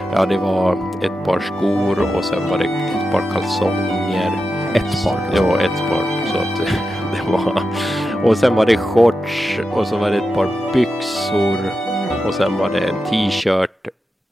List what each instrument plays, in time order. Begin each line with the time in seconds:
Already playing: harmonium G3 B3 G4, hammered dulcimer B3 D4 F#4, violin C5
0.10 hammered dulcimer E4, violin B4
0.21 cello G2
0.33 hammered dulcimer D4, frame drum
0.57 cello F#2, hammered dulcimer E4
0.80 cello G2, hammered dulcimer E4, frame drum
1.04 hammered dulcimer D4
1.16 cello D3
1.28 hammered dulcimer D4, frame drum
1.40 cello G2
1.52 violin D5, frame drum
1.75 cello B2, hammered dulcimer B3
1.98 cello G2, hammered dulcimer D4, violin E5, frame drum
2.22 hammered dulcimer E4
2.35 cello D3
2.46 hammered dulcimer E4, violin F#5
2.71 cello D3
2.94 cello G2, hammered dulcimer F#4, violin G5
3.18 hammered dulcimer E4
3.29 cello G2
3.42 hammered dulcimer E4, violin A5
3.54 cello G2
3.66 hammered dulcimer D4, violin G5, frame drum
3.89 cello F#2, hammered dulcimer E4, violin F#5
4.13 cello G2, hammered dulcimer E4, violin A5, frame drum
4.37 hammered dulcimer D4, violin G5
4.48 cello D3
4.62 hammered dulcimer D4, frame drum
4.73 cello G2
4.85 violin F#5, frame drum
5.09 cello B2, hammered dulcimer B3, violin G5
5.32 cello G2, hammered dulcimer D4, frame drum
5.58 hammered dulcimer E4
5.68 cello D3
5.80 hammered dulcimer E4
6.04 cello D3
6.28 cello G2, hammered dulcimer F#4
6.54 hammered dulcimer E4
6.64 cello G2
6.77 hammered dulcimer E4, frame drum
6.89 cello G2
7.01 hammered dulcimer D4, frame drum
7.25 cello F#2, hammered dulcimer E4
7.50 cello G2, hammered dulcimer E4
7.75 hammered dulcimer D4
7.87 cello D3
7.98 hammered dulcimer D4, frame drum
8.13 cello G2
8.50 cello B2, hammered dulcimer B3
8.73 cello G2, harmonium B2 E3 G4, hammered dulcimer D4, frame drum
8.97 hammered dulcimer E4
9.11 cello D3
9.23 hammered dulcimer E4
9.46 cello G2, violin B4
9.70 hammered dulcimer F#4, violin D5
9.82 cello G2
9.94 hammered dulcimer E4, violin C5
10.18 cello G2, hammered dulcimer E4
10.32 violin D5
10.42 cello B2, hammered dulcimer D4, frame drum
10.67 hammered dulcimer E4, violin E5
10.78 cello B2
10.91 hammered dulcimer E4
11.15 cello G2, hammered dulcimer D4, violin F#5
11.39 hammered dulcimer D4
11.50 cello B2
11.62 violin F#5, frame drum
11.86 cello G3, hammered dulcimer B3, frame drum
12.10 cello B2, hammered dulcimer D4, violin E5, frame drum
12.34 hammered dulcimer E4, violin D5
12.46 cello G3
12.57 hammered dulcimer E4, violin C5
12.82 cello D3
13.05 hammered dulcimer F#4, violin B4
13.17 cello G2
13.28 hammered dulcimer E4